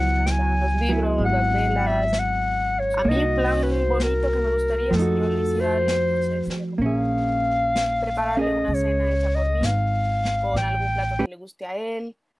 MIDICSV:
0, 0, Header, 1, 6, 480
1, 0, Start_track
1, 0, Tempo, 931677
1, 1576, Time_signature, 4, 2, 24, 8
1, 2539, Tempo, 940439
1, 5770, End_track
2, 0, Start_track
2, 0, Title_t, "Clarinet"
2, 0, Program_c, 0, 71
2, 0, Note_on_c, 0, 78, 83
2, 135, Note_on_c, 0, 79, 55
2, 143, Note_off_c, 0, 78, 0
2, 159, Note_on_c, 0, 80, 84
2, 167, Note_off_c, 0, 79, 0
2, 535, Note_off_c, 0, 80, 0
2, 643, Note_on_c, 0, 78, 83
2, 963, Note_on_c, 0, 76, 80
2, 971, Note_off_c, 0, 78, 0
2, 1128, Note_on_c, 0, 78, 72
2, 1136, Note_off_c, 0, 76, 0
2, 1439, Note_on_c, 0, 73, 70
2, 1447, Note_off_c, 0, 78, 0
2, 1591, Note_on_c, 0, 75, 80
2, 1598, Note_off_c, 0, 73, 0
2, 1870, Note_on_c, 0, 71, 47
2, 1877, Note_off_c, 0, 75, 0
2, 1914, Note_on_c, 0, 72, 69
2, 1922, Note_off_c, 0, 71, 0
2, 2075, Note_on_c, 0, 70, 75
2, 2083, Note_off_c, 0, 72, 0
2, 2553, Note_on_c, 0, 69, 70
2, 2561, Note_off_c, 0, 70, 0
2, 2884, Note_on_c, 0, 72, 76
2, 2891, Note_off_c, 0, 69, 0
2, 3421, Note_off_c, 0, 72, 0
2, 3521, Note_on_c, 0, 77, 82
2, 4292, Note_off_c, 0, 77, 0
2, 4315, Note_on_c, 0, 75, 72
2, 4486, Note_on_c, 0, 73, 75
2, 4494, Note_off_c, 0, 75, 0
2, 4795, Note_on_c, 0, 75, 67
2, 4803, Note_off_c, 0, 73, 0
2, 4949, Note_on_c, 0, 77, 68
2, 4957, Note_off_c, 0, 75, 0
2, 5416, Note_off_c, 0, 77, 0
2, 5419, Note_on_c, 0, 79, 73
2, 5770, Note_off_c, 0, 79, 0
2, 5770, End_track
3, 0, Start_track
3, 0, Title_t, "Hollow-body jazz guitar"
3, 0, Program_c, 1, 26
3, 0, Note_on_c, 1, 54, 44
3, 0, Note_on_c, 1, 59, 47
3, 0, Note_on_c, 1, 64, 47
3, 452, Note_off_c, 1, 54, 0
3, 458, Note_off_c, 1, 59, 0
3, 458, Note_on_c, 1, 54, 33
3, 464, Note_on_c, 1, 59, 36
3, 468, Note_off_c, 1, 64, 0
3, 474, Note_on_c, 1, 64, 36
3, 1569, Note_off_c, 1, 54, 0
3, 1571, Note_on_c, 1, 58, 35
3, 1579, Note_off_c, 1, 59, 0
3, 1584, Note_off_c, 1, 64, 0
3, 1602, Note_on_c, 1, 63, 40
3, 1628, Note_on_c, 1, 66, 44
3, 2528, Note_on_c, 1, 53, 35
3, 2535, Note_off_c, 1, 58, 0
3, 2546, Note_on_c, 1, 57, 38
3, 2551, Note_off_c, 1, 63, 0
3, 2564, Note_off_c, 1, 66, 0
3, 2569, Note_on_c, 1, 63, 35
3, 2584, Note_on_c, 1, 66, 44
3, 3483, Note_off_c, 1, 57, 0
3, 3485, Note_on_c, 1, 58, 35
3, 3497, Note_off_c, 1, 53, 0
3, 3500, Note_off_c, 1, 63, 0
3, 3502, Note_on_c, 1, 61, 37
3, 3522, Note_off_c, 1, 66, 0
3, 3524, Note_on_c, 1, 68, 35
3, 4290, Note_off_c, 1, 61, 0
3, 4296, Note_on_c, 1, 61, 33
3, 4299, Note_off_c, 1, 68, 0
3, 4305, Note_on_c, 1, 68, 36
3, 5411, Note_off_c, 1, 58, 0
3, 5416, Note_off_c, 1, 61, 0
3, 5421, Note_off_c, 1, 68, 0
3, 5736, Note_on_c, 1, 67, 45
3, 5737, Note_on_c, 1, 57, 39
3, 5739, Note_on_c, 1, 61, 44
3, 5740, Note_on_c, 1, 71, 49
3, 5770, Note_off_c, 1, 57, 0
3, 5770, Note_off_c, 1, 61, 0
3, 5770, Note_off_c, 1, 67, 0
3, 5770, Note_off_c, 1, 71, 0
3, 5770, End_track
4, 0, Start_track
4, 0, Title_t, "Upright bass"
4, 0, Program_c, 2, 32
4, 0, Note_on_c, 2, 37, 68
4, 594, Note_off_c, 2, 37, 0
4, 610, Note_on_c, 2, 32, 59
4, 1551, Note_off_c, 2, 32, 0
4, 1568, Note_on_c, 2, 36, 60
4, 2513, Note_off_c, 2, 36, 0
4, 2534, Note_on_c, 2, 41, 56
4, 3315, Note_off_c, 2, 41, 0
4, 3488, Note_on_c, 2, 34, 58
4, 4438, Note_off_c, 2, 34, 0
4, 4453, Note_on_c, 2, 37, 60
4, 4916, Note_off_c, 2, 37, 0
4, 4929, Note_on_c, 2, 32, 63
4, 5392, Note_off_c, 2, 32, 0
4, 5403, Note_on_c, 2, 33, 56
4, 5770, Note_off_c, 2, 33, 0
4, 5770, End_track
5, 0, Start_track
5, 0, Title_t, "Muted upright bass strokes"
5, 3325, Note_on_c, 9, 29, 31
5, 3376, Note_off_c, 9, 29, 0
5, 5770, End_track
6, 0, Start_track
6, 0, Title_t, "Drums"
6, 136, Note_on_c, 9, 25, 28
6, 136, Note_on_c, 9, 38, 34
6, 136, Note_on_c, 9, 44, 41
6, 188, Note_off_c, 9, 38, 0
6, 188, Note_off_c, 9, 44, 0
6, 621, Note_off_c, 9, 25, 0
6, 621, Note_on_c, 9, 25, 28
6, 1096, Note_off_c, 9, 25, 0
6, 1096, Note_on_c, 9, 25, 31
6, 1096, Note_on_c, 9, 38, 34
6, 1096, Note_on_c, 9, 44, 46
6, 1148, Note_off_c, 9, 38, 0
6, 1148, Note_off_c, 9, 44, 0
6, 1582, Note_off_c, 9, 25, 0
6, 1582, Note_on_c, 9, 25, 28
6, 2060, Note_off_c, 9, 25, 0
6, 2060, Note_on_c, 9, 25, 31
6, 2060, Note_on_c, 9, 38, 34
6, 2060, Note_on_c, 9, 44, 40
6, 2111, Note_off_c, 9, 38, 0
6, 2111, Note_off_c, 9, 44, 0
6, 2538, Note_off_c, 9, 25, 0
6, 2538, Note_on_c, 9, 25, 28
6, 2538, Note_on_c, 9, 38, 21
6, 2589, Note_off_c, 9, 38, 0
6, 3024, Note_off_c, 9, 25, 0
6, 3024, Note_on_c, 9, 25, 27
6, 3024, Note_on_c, 9, 38, 36
6, 3024, Note_on_c, 9, 44, 40
6, 3075, Note_off_c, 9, 38, 0
6, 3075, Note_off_c, 9, 44, 0
6, 3340, Note_on_c, 9, 38, 23
6, 3391, Note_off_c, 9, 38, 0
6, 3500, Note_off_c, 9, 25, 0
6, 3500, Note_on_c, 9, 25, 29
6, 3983, Note_off_c, 9, 25, 0
6, 3983, Note_on_c, 9, 25, 34
6, 3983, Note_on_c, 9, 38, 33
6, 3983, Note_on_c, 9, 44, 42
6, 4034, Note_off_c, 9, 38, 0
6, 4034, Note_off_c, 9, 44, 0
6, 4465, Note_off_c, 9, 25, 0
6, 4465, Note_on_c, 9, 25, 26
6, 4939, Note_off_c, 9, 25, 0
6, 4939, Note_on_c, 9, 25, 34
6, 4939, Note_on_c, 9, 38, 39
6, 4939, Note_on_c, 9, 44, 45
6, 4990, Note_off_c, 9, 38, 0
6, 4990, Note_off_c, 9, 44, 0
6, 5256, Note_on_c, 9, 38, 22
6, 5307, Note_off_c, 9, 38, 0
6, 5414, Note_off_c, 9, 25, 0
6, 5414, Note_on_c, 9, 25, 33
6, 5414, Note_on_c, 9, 38, 24
6, 5465, Note_off_c, 9, 38, 0
6, 5770, Note_off_c, 9, 25, 0
6, 5770, End_track
0, 0, End_of_file